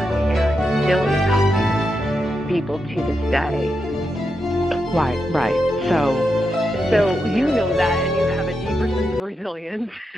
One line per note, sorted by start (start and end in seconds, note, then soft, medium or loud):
0.00 0.13 F#4 medium
0.00 0.10 F#5 loud
0.09 0.50 D2 medium
0.09 0.50 D2 loud
0.09 0.35 D4 loud
0.09 0.16 B4 medium
0.09 0.58 B4 loud
0.09 0.33 D5 loud
0.09 0.19 D5 medium
0.34 0.43 B3 medium
0.34 0.46 E4 loud
0.34 0.43 F#4 medium
0.34 0.42 F#4 medium
0.34 0.40 C#5 medium
0.34 0.43 E5 loud
0.34 0.57 E5 loud
0.57 0.97 D2 loud
0.57 0.97 D2 medium
0.57 0.98 D2 loud
0.57 1.08 F#4 loud
0.57 1.05 A4 loud
0.57 1.06 D5 loud
0.57 1.02 F#5 loud
0.57 1.05 F#5 loud
0.82 0.91 B3 medium
0.82 0.90 F#4 medium
0.82 0.91 F#4 medium
1.04 1.45 G1 loud
1.04 1.45 G2 loud
1.04 1.53 G4 loud
1.04 1.28 G4 loud
1.04 1.29 E5 loud
1.04 1.29 G5 loud
1.04 1.28 G5 loud
1.28 1.38 B3 medium
1.28 1.38 E4 medium
1.28 1.39 B4 loud
1.28 1.53 G5 loud
1.28 1.51 B5 loud
1.28 1.53 B5 loud
1.52 1.92 A1 medium
1.52 1.88 A1 medium
1.52 1.93 A2 medium
1.52 2.00 E4 medium
1.52 2.00 A4 loud
1.52 2.01 E5 loud
1.52 2.00 A5 loud
1.52 1.98 A5 loud
1.77 1.86 C#4 medium
1.77 1.86 G4 medium
1.77 1.85 G4 medium
2.00 2.41 D2 medium
2.00 2.41 D3 medium
2.00 2.48 D4 medium
2.00 2.73 F#4 medium
2.00 2.49 A4 medium
2.00 2.46 D5 medium
2.00 2.48 D5 medium
2.24 2.33 D4 medium
2.24 2.33 F#4 medium
2.48 2.89 A1 medium
2.48 2.57 C#3 medium
2.73 2.97 D3 soft
2.73 2.82 D4 medium
2.73 2.81 F#4 soft
2.73 2.81 F#4 medium
2.96 3.39 D2 medium
2.96 3.40 D3 medium
2.96 3.19 D4 medium
2.96 3.07 F4 medium
2.96 3.05 F4 medium
2.96 3.08 D5 medium
2.96 3.05 F5 medium
3.09 3.21 F5 soft
3.20 3.43 F4 medium
3.20 3.32 A4 medium
3.20 3.29 A4 medium
3.20 3.33 D5 medium
3.20 3.44 A5 medium
3.32 3.44 F5 soft
3.44 3.86 D2 medium
3.44 3.87 D2 medium
3.44 3.87 D3 medium
3.44 3.78 F4 medium
3.44 3.80 A4 medium
3.44 3.56 D5 soft
3.44 3.80 A5 medium
3.58 3.69 F5 soft
3.69 3.81 D5 soft
3.80 3.91 D4 medium
3.80 3.85 F4 medium
3.80 3.94 F4 medium
3.80 3.86 F5 medium
3.80 3.92 F5 medium
3.92 4.34 F1 medium
3.92 4.35 F2 medium
3.92 4.15 A3 medium
3.92 4.00 D4 medium
3.92 4.03 D4 medium
3.92 4.01 D5 medium
3.92 4.04 F5 medium
4.04 4.16 A5 medium
4.16 4.38 C4 medium
4.16 4.26 E4 medium
4.16 4.25 E4 medium
4.16 4.25 E5 medium
4.16 4.28 F5 medium
4.28 4.40 A5 soft
4.38 4.81 F1 medium
4.38 4.82 F1 medium
4.38 4.82 F2 medium
4.38 4.84 D4 medium
4.38 4.86 F4 medium
4.38 4.86 F5 medium
4.38 4.51 F5 soft
4.52 4.64 A5 soft
4.63 4.75 F5 medium
4.74 4.87 A5 medium
4.86 5.28 F1 medium
4.86 5.29 F1 medium
4.86 5.29 F2 medium
4.86 5.10 F4 medium
4.86 4.95 A4 medium
4.86 4.98 A4 medium
4.86 5.11 A5 medium
4.86 4.97 C6 medium
4.97 5.10 A5 medium
5.08 5.33 A4 medium
5.08 5.33 C5 medium
5.08 5.22 C5 medium
5.08 5.21 C6 medium
5.08 5.19 C6 medium
5.21 5.33 A5 medium
5.33 5.75 F1 medium
5.33 5.76 F1 medium
5.33 5.76 F2 medium
5.33 5.67 A4 medium
5.33 5.69 C5 medium
5.33 5.44 C6 soft
5.33 5.69 C6 medium
5.46 5.58 A5 soft
5.56 5.69 C6 medium
5.69 5.81 F4 medium
5.69 5.81 A4 medium
5.69 5.76 A4 medium
5.69 5.79 A5 medium
5.69 5.75 A5 medium
5.80 6.22 A1 medium
5.80 6.23 A1 medium
5.80 6.23 A2 medium
5.80 6.02 C4 medium
5.80 5.89 F4 medium
5.80 5.92 F4 medium
5.80 5.89 F5 medium
5.80 5.92 A5 medium
5.93 6.05 F5 medium
6.04 6.49 A4 medium
6.04 6.51 C5 medium
6.04 6.17 A5 medium
6.04 6.51 C6 medium
6.17 6.29 F5 medium
6.27 6.70 A1 medium
6.27 6.70 A2 medium
6.27 6.40 A5 medium
6.42 6.53 F5 medium
6.51 6.74 C5 medium
6.51 6.75 E5 medium
6.51 6.63 E5 loud
6.51 6.65 A5 medium
6.51 6.60 E6 medium
6.65 6.76 F5 medium
6.75 7.17 F#1 medium
6.75 7.18 F#1 medium
6.75 7.17 F#2 medium
6.75 7.46 F#4 medium
6.75 7.42 D5 medium
6.75 7.46 F#5 medium
6.75 6.87 F#5 medium
6.75 7.45 F#6 medium
6.87 6.99 D5 medium
7.00 7.12 F#5 medium
7.12 7.24 D5 medium
7.22 7.65 F#1 medium
7.22 7.59 F#1 medium
7.22 7.65 F#2 medium
7.22 7.35 F#5 medium
7.36 7.47 D5 medium
7.46 7.69 C#5 loud
7.46 7.70 E5 medium
7.46 7.58 E5 loud
7.46 7.59 F#5 medium
7.46 7.55 E6 medium
7.61 7.71 D5 medium
7.70 8.12 E1 medium
7.70 8.13 E1 medium
7.70 8.12 E2 medium
7.70 8.15 A4 loud
7.70 8.16 C#5 loud
7.70 7.83 A5 medium
7.70 8.17 C#6 loud
7.83 7.95 G5 medium
7.95 8.07 A5 medium
8.07 8.18 G5 medium
8.17 8.60 E1 medium
8.17 8.60 E2 medium
8.17 8.41 A4 medium
8.17 8.28 C#5 medium
8.17 8.25 C#5 medium
8.17 8.30 A5 medium
8.17 8.26 C#6 medium
8.32 8.43 G5 medium
8.43 8.54 A5 medium
8.55 8.66 G5 medium
8.65 9.07 D2 medium
8.65 9.08 D2 medium
8.65 8.89 F#4 medium
8.65 8.76 A4 loud
8.65 8.74 A4 medium
8.65 8.73 A5 medium
8.65 8.77 A5 medium
8.80 8.91 F#5 medium
8.89 9.12 G4 medium
8.89 9.12 B4 medium
8.89 9.00 B4 medium
8.89 9.02 A5 medium
8.89 9.12 B5 medium
9.04 9.14 F#5 soft
9.12 9.20 B1 medium
9.12 9.20 B2 medium
9.12 9.20 G4 medium
9.12 9.20 B4 medium
9.12 9.20 B5 medium
9.12 9.20 B5 soft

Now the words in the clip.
in the air and is still impacting people to this day. Right, right. So so you know that and you have a deeper sense of resilience